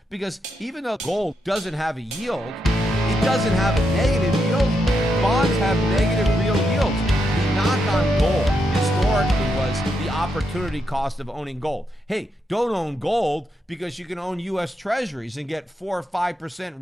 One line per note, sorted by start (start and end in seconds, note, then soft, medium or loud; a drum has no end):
0.44 closed hi-hat soft
1.00 closed hi-hat medium
1.55 closed hi-hat soft
2.11 closed hi-hat medium
2.65 2.92 A1 medium
2.65 4.58 A2 medium
2.65 4.60 E3 medium
2.65 4.58 A3 medium
2.65 4.87 C#4 medium
2.65 2.93 A4 medium
2.65 kick loud
2.65 open hi-hat medium
2.69 4.90 E4 medium
2.93 3.20 A1 medium
2.93 3.21 G#4 medium
3.21 3.48 A2 medium
3.21 3.49 A4 medium
3.21 3.79 E5 loud
3.21 snare loud
3.21 open hi-hat medium
3.49 3.75 A1 medium
3.49 3.77 G#4 medium
3.77 4.03 E2 medium
3.77 4.04 A4 medium
3.77 4.60 C#5 medium
3.77 kick loud
3.77 open hi-hat medium
4.05 4.31 F#1 medium
4.05 4.32 G#4 medium
4.05 kick medium
4.32 4.58 A2 medium
4.32 4.60 B4 medium
4.32 snare loud
4.32 open hi-hat medium
4.59 4.86 A1 medium
4.59 4.86 A2 medium
4.59 4.88 E3 medium
4.59 4.85 A3 medium
4.59 4.87 A4 medium
4.59 kick medium
4.87 5.14 A1 medium
4.87 6.79 A2 medium
4.87 6.82 E3 medium
4.87 6.79 A3 medium
4.87 7.08 C#4 medium
4.87 7.12 E4 loud
4.87 5.15 A4 medium
4.87 5.43 B4 medium
4.87 kick medium
4.87 open hi-hat medium
5.16 5.41 A1 medium
5.16 5.43 G#4 medium
5.42 5.69 A1 medium
5.42 5.97 A4 medium
5.42 5.70 A4 medium
5.42 snare loud
5.42 open hi-hat medium
5.70 5.97 A1 medium
5.70 5.98 G#4 medium
5.96 6.24 A1 medium
5.96 6.25 A4 medium
5.96 6.80 E5 medium
5.96 kick loud
5.96 open hi-hat soft
6.25 6.52 A1 medium
6.25 6.53 G#4 medium
6.25 kick medium
6.53 6.80 F#2 medium
6.53 6.81 B4 medium
6.53 snare loud
6.53 open hi-hat soft
6.81 7.07 A1 medium
6.81 7.08 A2 medium
6.81 7.11 E3 medium
6.81 7.07 A3 medium
6.81 7.07 A4 medium
6.81 kick medium
7.08 7.35 G1 medium
7.08 9.04 G2 medium
7.08 9.02 D3 medium
7.08 9.02 G3 medium
7.08 9.33 B3 loud
7.08 9.33 D4 loud
7.08 7.36 A4 medium
7.08 kick loud
7.08 open hi-hat soft
7.36 7.63 G1 medium
7.36 7.63 G4 medium
7.64 7.90 G2 medium
7.64 7.90 A4 medium
7.64 snare loud
7.64 open hi-hat medium
7.91 8.18 G1 medium
7.91 8.19 G4 medium
7.91 8.51 D5 medium
8.20 8.46 D2 medium
8.20 8.47 A4 medium
8.20 kick loud
8.20 open hi-hat medium
8.47 8.73 E1 medium
8.47 9.05 G4 medium
8.47 8.79 G5 loud
8.47 kick medium
8.74 9.01 G2 medium
8.74 9.02 B4 medium
8.74 9.34 F#5 loud
8.74 snare loud
8.74 open hi-hat medium
9.02 9.29 G1 medium
9.02 9.29 G2 medium
9.02 9.29 D3 medium
9.02 9.31 G3 medium
9.02 9.29 A4 medium
9.02 kick medium
9.29 9.56 G1 medium
9.29 11.21 G2 medium
9.29 11.22 D3 medium
9.29 11.21 G3 medium
9.29 9.57 A4 medium
9.29 9.86 E5 medium
9.29 kick loud
9.29 open hi-hat medium
9.33 11.51 B3 medium
9.33 11.51 D4 medium
9.57 9.84 G1 medium
9.57 9.84 G4 medium
9.85 10.12 G1 medium
9.85 10.12 A4 medium
9.85 snare loud
9.85 open hi-hat medium
10.13 10.40 G1 medium
10.13 10.41 G4 medium
10.28 snare soft
10.41 10.67 G1 medium
10.41 10.68 A4 medium
10.41 kick loud
10.41 open hi-hat medium
10.68 10.94 G1 medium
10.68 10.95 G4 medium
10.68 kick medium
10.95 11.22 E2 medium
10.95 11.23 B4 medium
10.95 snare loud
10.95 open hi-hat soft
11.23 11.50 G1 medium
11.23 11.50 G2 medium
11.23 11.50 D3 medium
11.23 11.49 G3 medium
11.23 11.51 A4 medium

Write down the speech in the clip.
Because even though gold doesn't have a yield, it doesn't have a negative yield. Bonds have negative real yields. The knock on gold historically was the opportunity cost of owning gold. Hey, don't own gold because you can own US treasuries and get 4 or 5%